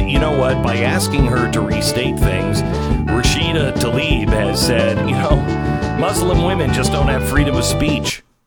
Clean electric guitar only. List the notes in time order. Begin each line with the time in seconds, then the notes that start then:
0.15 E4
0.33 C5
0.49 E4
0.68 D5
0.84 E4
1.19 F#4
1.37 A4
1.53 F#4
1.88 A4
2.04 F#4
2.22 G4
2.39 B4
2.56 G4
2.91 G4
3.24 G4
3.41 B4
3.59 G4
3.93 B4
4.10 G4
4.27 E4
4.44 C5
4.62 E4
4.79 D5
4.96 E4
5.30 F#4
5.48 A4
5.65 F#4
5.98 A4
6.15 F#4
6.32 G4
6.50 B4
6.66 G4
6.84 D5
7.01 G4
7.36 G4
7.53 B4
7.69 G4
8.04 B4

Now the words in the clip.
you know what? By asking her to restate things, Rashida Tlaib has said, you know, Muslim women just don't have freedom of speech.